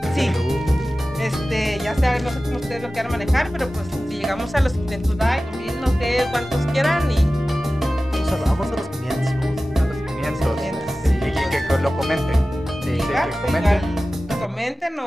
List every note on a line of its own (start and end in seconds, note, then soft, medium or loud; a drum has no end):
0.00 0.43 F2 medium
0.00 0.64 F2 medium
0.00 0.33 D#3 soft
0.00 0.33 G#3 medium
0.00 0.33 C4 medium
0.00 1.28 A#4 loud
0.00 0.30 G5 medium
0.00 pandeiro medium
0.00 shaker medium
0.00 surdo soft
0.20 pandeiro soft
0.20 shaker soft
0.34 0.95 A#4 medium
0.34 pandeiro medium
0.49 0.63 C2 medium
0.49 0.77 D#3 medium
0.49 0.77 G#3 medium
0.49 0.78 C4 medium
0.49 pandeiro medium
0.49 shaker medium
0.49 surdo soft
0.67 1.08 C2 medium
0.67 1.29 C3 medium
0.67 pandeiro medium
0.67 shaker medium
0.67 surdo medium
0.84 1.27 D#3 medium
0.84 1.27 G#3 medium
0.84 1.28 C4 medium
0.84 pandeiro soft
0.84 shaker soft
0.99 1.32 D5 medium
0.99 pandeiro medium
0.99 shaker medium
0.99 surdo soft
1.14 1.70 C2 medium
1.14 pandeiro medium
1.14 shaker medium
1.32 1.94 F2 medium
1.32 1.59 D#3 medium
1.32 1.59 G#3 medium
1.32 1.60 C4 medium
1.32 2.64 G#4 medium
1.32 1.83 D#5 medium
1.32 pandeiro medium
1.32 shaker medium
1.32 surdo medium
1.50 pandeiro soft
1.50 shaker soft
1.64 2.08 D#3 medium
1.64 2.08 G#3 medium
1.64 2.08 C4 medium
1.64 pandeiro medium
1.64 shaker medium
1.64 surdo soft
1.78 1.93 F2 medium
1.78 2.27 F5 medium
1.78 pandeiro medium
1.78 shaker medium
1.78 surdo soft
1.97 2.52 C2 medium
1.97 2.59 C3 medium
1.97 pandeiro medium
1.97 shaker medium
1.97 surdo loud
2.14 2.41 D#3 medium
2.14 2.41 G#3 medium
2.14 2.41 C4 medium
2.14 pandeiro soft
2.14 shaker soft
2.28 4.51 F5 medium
2.28 pandeiro medium
2.28 shaker medium
2.44 3.05 F3 soft
2.44 3.05 G#3 medium
2.44 3.05 D4 medium
2.44 pandeiro medium
2.44 shaker medium
2.44 surdo soft
2.61 3.03 A#1 medium
2.61 3.24 A#2 medium
2.61 3.19 G4 medium
2.61 pandeiro medium
2.61 shaker medium
2.61 surdo medium
2.79 pandeiro soft
2.79 shaker soft
2.94 pandeiro medium
2.94 shaker medium
3.09 3.23 F2 medium
3.09 3.37 F3 medium
3.09 3.37 G#3 medium
3.09 3.37 D4 medium
3.09 pandeiro medium
3.09 shaker medium
3.09 surdo soft
3.19 3.28 G4 medium
3.26 3.88 F2 medium
3.26 3.68 F2 medium
3.26 4.89 F4 medium
3.26 pandeiro medium
3.26 shaker medium
3.26 surdo medium
3.44 3.87 F3 medium
3.44 3.87 G#3 soft
3.44 3.87 D4 medium
3.44 pandeiro soft
3.44 shaker soft
3.59 pandeiro medium
3.59 shaker medium
3.59 surdo soft
3.74 4.29 F2 medium
3.74 pandeiro medium
3.74 shaker medium
3.92 4.53 A#2 medium
3.92 4.19 F3 soft
3.92 4.19 G#3 medium
3.92 4.19 D4 medium
3.92 pandeiro medium
3.92 shaker medium
3.92 surdo medium
4.09 pandeiro soft
4.09 shaker soft
4.23 4.67 F3 medium
4.23 4.67 G#3 soft
4.23 4.67 D4 medium
4.23 pandeiro medium
4.23 tamborim medium
4.23 shaker medium
4.23 surdo soft
4.38 4.53 A#1 medium
4.38 pandeiro soft
4.38 tamborim medium
4.38 shaker medium
4.38 surdo soft
4.56 5.11 A#1 medium
4.56 5.18 F2 medium
4.56 surdo medium
4.56 pandeiro medium
4.56 shaker medium
4.56 surdo loud
4.73 5.16 F3 medium
4.73 5.17 G#3 medium
4.73 5.17 D4 medium
4.73 surdo medium
4.73 pandeiro soft
4.73 shaker soft
4.88 pandeiro medium
4.88 shaker medium
5.04 pandeiro soft
5.04 shaker medium
5.04 surdo medium
5.21 5.62 D#2 medium
5.21 5.83 D#3 medium
5.21 5.48 G3 medium
5.21 5.49 A#3 medium
5.21 6.47 F4 medium
5.21 5.49 F4 medium
5.21 pandeiro medium
5.21 tamborim medium
5.21 shaker medium
5.21 surdo medium
5.38 pandeiro soft
5.38 tamborim medium
5.38 shaker soft
5.53 5.97 G3 soft
5.53 5.97 A#3 medium
5.53 5.97 F4 medium
5.53 pandeiro medium
5.67 5.82 A#1 medium
5.67 pandeiro medium
5.67 tamborim medium
5.67 shaker medium
5.67 surdo soft
5.85 6.41 D#2 medium
5.85 6.48 A#2 medium
5.85 pandeiro medium
5.85 shaker medium
5.85 surdo loud
6.03 6.46 G3 medium
6.03 6.46 A#3 medium
6.03 6.46 F4 medium
6.03 pandeiro soft
6.03 tamborim medium
6.03 shaker soft
6.19 6.34 G5 medium
6.19 pandeiro medium
6.19 tamborim medium
6.19 shaker medium
6.19 surdo soft
6.34 6.80 F5 loud
6.34 pandeiro medium
6.34 shaker medium
6.50 6.92 D2 medium
6.50 7.12 D3 medium
6.50 6.78 G3 medium
6.50 6.78 B3 medium
6.50 7.17 D4 medium
6.50 6.78 F4 medium
6.50 pandeiro medium
6.50 tamborim medium
6.50 shaker medium
6.50 surdo medium
6.68 pandeiro soft
6.68 tamborim medium
6.68 shaker soft
6.83 7.26 G3 medium
6.83 7.27 B3 medium
6.83 7.27 F4 medium
6.83 7.44 D5 medium
6.83 pandeiro medium
6.83 shaker medium
6.98 7.12 D2 medium
6.98 pandeiro medium
6.98 tamborim medium
6.98 shaker medium
6.98 surdo soft
7.16 7.57 D2 medium
7.16 7.77 D3 medium
7.16 7.81 F4 medium
7.16 pandeiro medium
7.16 tamborim medium
7.16 shaker medium
7.16 surdo medium
7.32 7.59 G3 medium
7.32 7.59 B3 medium
7.32 7.60 F4 medium
7.32 pandeiro soft
7.32 shaker soft
7.48 7.81 D5 medium
7.48 pandeiro medium
7.63 7.77 D2 medium
7.63 8.07 A#3 medium
7.63 8.07 D#4 medium
7.63 8.07 G4 medium
7.63 pandeiro medium
7.63 shaker medium
7.63 surdo soft
7.81 8.22 C2 medium
7.81 8.43 C3 medium
7.81 9.12 D#4 medium
7.81 8.13 C5 medium
7.81 pandeiro medium
7.81 tamborim medium
7.81 shaker medium
7.81 surdo medium
7.98 pandeiro soft
7.98 tamborim medium
7.98 shaker soft
8.12 8.43 A#3 soft
8.12 8.43 D#4 medium
8.12 8.43 G4 medium
8.12 8.74 D#5 medium
8.12 pandeiro medium
8.12 shaker medium
8.28 8.42 G2 medium
8.28 pandeiro medium
8.28 tamborim medium
8.28 shaker medium
8.28 surdo soft
8.45 9.00 G2 medium
8.45 9.07 G2 medium
8.45 pandeiro medium
8.45 shaker medium
8.45 surdo medium
8.63 9.06 A#3 medium
8.63 9.06 D#4 medium
8.63 9.06 G4 medium
8.63 pandeiro soft
8.63 tamborim medium
8.63 shaker soft
8.77 pandeiro medium
8.77 tamborim medium
8.77 surdo soft
8.93 pandeiro medium
8.93 shaker medium
9.10 9.51 C2 medium
9.10 9.72 C3 medium
9.10 9.37 G#3 medium
9.10 9.38 D#4 medium
9.10 9.48 G4 loud
9.10 9.38 G4 medium
9.10 pandeiro medium
9.10 tamborim medium
9.10 shaker medium
9.10 surdo medium
9.27 pandeiro soft
9.27 tamborim medium
9.27 shaker soft
9.42 9.85 G#3 medium
9.42 9.86 D#4 medium
9.42 9.86 G4 medium
9.42 pandeiro medium
9.56 9.74 D#2 medium
9.56 pandeiro medium
9.56 tamborim medium
9.56 shaker medium
9.56 surdo soft
9.68 9.76 G4 medium
9.74 10.16 C2 medium
9.74 10.37 C3 medium
9.74 10.08 G#4 loud
9.74 pandeiro medium
9.74 tamborim medium
9.74 shaker medium
9.74 surdo loud
9.92 10.19 G#3 medium
9.92 10.19 D#4 medium
9.92 10.19 G4 medium
9.92 pandeiro soft
9.92 shaker soft
10.07 10.42 C5 loud
10.07 pandeiro medium
10.22 10.36 A#1 medium
10.22 10.67 A#3 medium
10.22 10.67 D#4 medium
10.22 10.67 G4 medium
10.22 pandeiro medium
10.22 shaker medium
10.22 surdo soft
10.39 10.81 D#2 medium
10.39 11.02 D#3 medium
10.39 11.07 A#4 loud
10.39 pandeiro medium
10.39 tamborim medium
10.39 shaker medium
10.39 surdo medium
10.57 pandeiro soft
10.57 tamborim medium
10.57 shaker soft
10.72 11.15 A#3 medium
10.72 11.16 D#4 medium
10.72 11.16 G4 medium
10.72 pandeiro medium
10.87 11.01 A#1 medium
10.87 pandeiro medium
10.87 tamborim medium
10.87 shaker medium
10.87 surdo soft
11.04 11.60 E2 medium
11.04 11.66 A#2 medium
11.04 11.70 G4 loud
11.04 pandeiro medium
11.04 shaker medium
11.04 surdo loud
11.21 11.65 A#3 medium
11.21 11.65 D#4 medium
11.21 11.65 G4 medium
11.21 pandeiro soft
11.21 tamborim medium
11.21 shaker soft
11.36 11.52 A#5 loud
11.36 pandeiro medium
11.36 tamborim medium
11.36 surdo soft
11.51 11.98 A5 medium
11.51 pandeiro medium
11.51 shaker medium
11.69 12.10 F2 medium
11.69 12.31 F3 medium
11.69 11.97 C4 medium
11.69 11.97 D#4 medium
11.69 12.71 A4 loud
11.69 11.97 A4 medium
11.69 pandeiro medium
11.69 tamborim medium
11.69 shaker medium
11.69 surdo medium
11.86 pandeiro soft
11.86 tamborim medium
11.86 shaker soft
12.01 12.32 C4 medium
12.01 12.32 D#4 medium
12.01 12.32 A4 medium
12.01 12.67 D#5 loud
12.01 pandeiro medium
12.01 shaker medium
12.01 surdo soft
12.16 12.35 C2 medium
12.16 pandeiro medium
12.16 tamborim medium
12.16 shaker medium
12.16 surdo soft
12.34 12.76 F2 medium
12.34 12.96 C3 medium
12.34 pandeiro medium
12.34 tamborim medium
12.34 shaker medium
12.34 surdo loud
12.52 12.79 C4 medium
12.52 12.79 D#4 medium
12.52 12.79 A4 medium
12.52 pandeiro soft
12.52 shaker soft
12.66 12.98 D#5 medium
12.66 pandeiro medium
12.81 12.96 F2 medium
12.81 13.26 F3 medium
12.81 13.27 A#3 medium
12.81 13.27 D4 medium
12.81 pandeiro medium
12.81 shaker medium
12.81 surdo soft
12.99 13.41 A#1 loud
12.99 13.62 A#2 medium
12.99 14.03 A#4 loud
12.99 13.34 D5 medium
12.99 pandeiro medium
12.99 tamborim medium
12.99 shaker medium
12.99 surdo medium
13.17 pandeiro soft
13.17 tamborim medium
13.17 shaker soft
13.31 13.93 F5 medium
13.31 pandeiro medium
13.46 13.61 F2 medium
13.46 13.64 F3 medium
13.46 13.75 A#3 medium
13.46 13.75 D4 medium
13.46 pandeiro medium
13.46 tamborim medium
13.46 shaker medium
13.46 surdo soft
13.64 14.19 F2 medium
13.64 13.80 F3 medium
13.64 pandeiro medium
13.64 shaker medium
13.64 surdo loud
13.81 14.24 F3 medium
13.81 14.25 A#3 medium
13.81 14.25 D4 medium
13.81 pandeiro soft
13.81 tamborim medium
13.81 shaker soft
13.97 pandeiro medium
13.97 tamborim medium
13.97 shaker medium
13.97 surdo soft
14.13 pandeiro medium
14.13 shaker medium
14.29 14.45 A#1 medium
14.29 14.45 A#2 medium
14.29 14.45 F3 medium
14.29 14.45 A#3 medium
14.29 14.45 D4 medium
14.29 14.45 C5 loud
14.29 pandeiro medium
14.29 tamborim medium
14.29 shaker medium
14.29 surdo medium